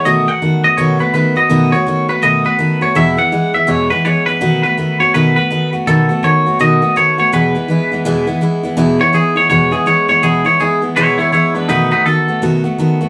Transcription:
X:1
M:4/4
L:1/8
Q:"Swing" 1/4=165
K:E
V:1 name="Clean electric guitar"
d f2 d c B B d- | d c2 B d B2 c | e f2 e c B c B- | B B2 c B B2 z |
A2 c2 d2 c c | B6 z2 | z c G c c G c c | G c G z [Ec] [Ec] [Ec] [=DB] |
[DB] [DB] A2 z4 |]
V:2 name="Steel-string acoustic guitar"
[B,,D,A,B,F] [A,B,F] [D,A,B,F] [A,B,F] [B,,D,A,B,F] [A,B,F] [D,A,B,F] [A,B,F] | [B,,D,A,B,F] [A,B,F] [D,A,B,F] [A,B,F] [B,,D,A,B,F] [A,B,F] [D,A,B,F] [A,B,F] | [E,,B,,E,G,B,E] [E,G,B,E] [E,G,B,E] [E,G,B,E] [E,,B,,E,G,B,E] [E,G,B,E] [E,G,B,E] [E,G,B,E] | [B,,D,A,B,F] [A,B,F] [D,A,B,F] [A,B,F] [B,,D,A,B,F] [A,B,F] [D,A,B,F] [A,B,F] |
[B,,D,A,B,F] [A,B,F] [D,A,B,F] [A,B,F] [B,,D,A,B,F] [A,B,F] [D,A,B,F] [A,B,F] | [E,,B,,E,G,B,E] [E,G,B,E] [E,G,B,E] [E,G,B,E] [E,,B,,E,G,B,E] [E,G,B,E] [E,G,B,E] [E,G,B,E] | [E,,B,,E,G,B,E] [E,G,B,E] [E,G,B,E] [E,G,B,E] [E,,B,,E,G,B,E] [E,G,B,E] [E,G,B,E] [E,G,B,E] | [E,,B,,E,G,B,E] [E,G,B,E] [E,G,B,E] [E,G,B,E] [E,,B,,E,G,B,E] [E,G,B,E] [E,G,B,E] [E,G,B,E] |
[B,,D,A,B,F] [A,B,F] [D,A,B,F] [A,B,F] [B,,D,A,B,F] [A,B,F] [D,A,B,F] [A,B,F] |]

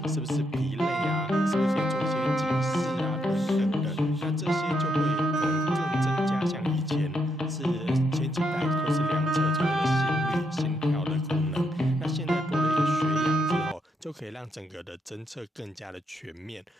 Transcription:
X:1
M:4/4
L:1/16
Q:"Swing 16ths" 1/4=123
K:Cm
V:1 name="Tenor saxophone"
z6 F4 E2 C2 C2- | C12- C2 z2 | z4 F2 E4- E E3 G2- | G4 z12 |
z4 F2 E4- E E3 G2- | G4 z12 | z4 F2 E4- E E3 G2 |]
V:2 name="Clean electric guitar" clef=bass
E,2 D,2 C,2 F,2 E,2 G,2 G,2 E,2 | E,2 D,2 C,2 F,2 E,2 G,2 G,2 E,2 | D,2 E,2 F,2 E,2 D,2 E,2 E,2 F,2 | C,2 G,2 F,2 E,2 D,2 E,2 E,2 F,2 |
C,2 E,2 F,2 E,2 D,2 E,2 E,2 F,2 | C,2 E,2 F,2 E,2 D,2 E,2 E,2 F,2 | C,2 E,2 F,2 E,2 D,2 E,2 E,2 F,2 |]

